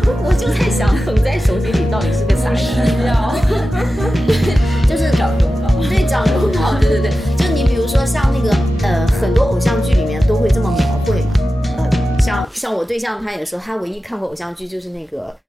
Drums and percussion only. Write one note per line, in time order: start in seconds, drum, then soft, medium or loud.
0.04 kick loud
0.04 closed hi-hat medium
0.04 shaker medium
0.18 shaker soft
0.31 kick medium
0.31 closed hi-hat medium
0.31 shaker soft
0.48 shaker soft
0.60 snare medium
0.60 closed hi-hat medium
0.60 shaker medium
0.75 shaker soft
0.88 kick medium
0.88 closed hi-hat medium
0.88 shaker soft
1.04 shaker soft
1.17 kick medium
1.17 closed hi-hat medium
1.17 shaker medium
1.32 shaker soft
1.45 kick medium
1.45 closed hi-hat medium
1.45 shaker soft
1.60 shaker soft
1.74 snare loud
1.74 closed hi-hat medium
1.74 shaker medium
1.89 shaker soft
2.01 closed hi-hat medium
2.17 shaker soft
2.30 kick loud
2.30 closed hi-hat medium
2.30 shaker medium
2.44 shaker soft
2.58 closed hi-hat medium
2.58 shaker soft
2.73 shaker soft
2.86 snare loud
2.86 closed hi-hat medium
2.86 shaker medium
3.01 shaker soft
3.14 kick medium
3.14 closed hi-hat medium
3.14 shaker soft
3.29 shaker soft
3.43 kick medium
3.43 shaker medium
3.58 shaker medium
3.71 shaker soft
3.85 shaker soft
4.00 shaker medium
4.14 snare medium
4.14 shaker soft
4.28 snare medium
4.42 snare medium
4.42 shaker soft
4.56 kick loud
4.56 crash loud
4.56 shaker medium
4.69 shaker soft
4.84 kick loud
4.84 closed hi-hat medium
4.98 shaker soft
5.12 snare loud
5.12 closed hi-hat medium
5.12 shaker medium
5.27 shaker soft
5.40 kick loud
5.40 closed hi-hat medium
5.40 shaker soft
5.55 shaker soft
5.69 kick medium
5.69 closed hi-hat medium
5.69 shaker medium
5.83 shaker medium
5.97 kick medium
5.97 closed hi-hat medium
5.97 shaker medium
6.12 shaker soft
6.25 snare loud
6.25 closed hi-hat medium
6.25 shaker medium
6.40 shaker soft
6.53 closed hi-hat medium
6.53 shaker medium
6.69 shaker soft
6.82 kick loud
6.82 closed hi-hat medium
6.82 shaker medium
6.96 shaker soft
7.11 snare soft
7.11 closed hi-hat medium
7.25 shaker soft
7.39 snare medium
7.39 closed hi-hat medium
7.39 shaker medium
7.53 shaker soft
7.66 kick loud
7.66 closed hi-hat medium
7.66 shaker soft
7.81 shaker soft
7.95 kick medium
7.95 closed hi-hat medium
7.95 shaker medium
8.09 shaker medium
8.23 kick medium
8.23 closed hi-hat medium
8.23 shaker soft
8.38 shaker soft
8.51 snare loud
8.51 closed hi-hat medium
8.51 shaker medium
8.66 shaker soft
8.79 closed hi-hat medium
8.79 shaker medium
8.94 shaker soft
9.07 kick loud
9.07 closed hi-hat medium
9.07 shaker medium
9.22 shaker soft
9.36 kick loud
9.36 closed hi-hat medium
9.51 shaker soft
9.64 snare loud
9.64 closed hi-hat medium
9.64 shaker medium
9.78 shaker soft
9.92 kick medium
9.92 closed hi-hat medium
9.92 shaker soft
10.06 shaker soft
10.20 kick medium
10.20 closed hi-hat medium
10.20 shaker medium
10.34 shaker medium
10.49 kick medium
10.49 closed hi-hat medium
10.49 shaker soft
10.63 shaker medium
10.77 snare loud
10.77 closed hi-hat medium
10.77 shaker medium
10.91 shaker soft
11.05 closed hi-hat medium
11.05 shaker medium
11.20 shaker soft
11.34 kick loud
11.34 closed hi-hat loud
11.34 shaker medium
11.49 shaker soft
11.63 closed hi-hat medium
11.63 shaker soft
11.78 shaker medium
11.91 snare loud
11.91 closed hi-hat medium
11.91 shaker medium
12.05 shaker soft
12.19 kick loud
12.19 closed hi-hat medium
12.19 shaker soft
12.34 shaker soft